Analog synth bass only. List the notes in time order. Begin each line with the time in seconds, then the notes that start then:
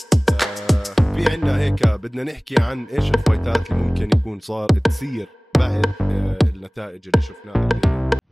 0.98 G1
1.42 G1
2.98 G1
3.26 F1
3.71 F1
5.55 G1
6.00 G1
7.55 A#1
7.83 C2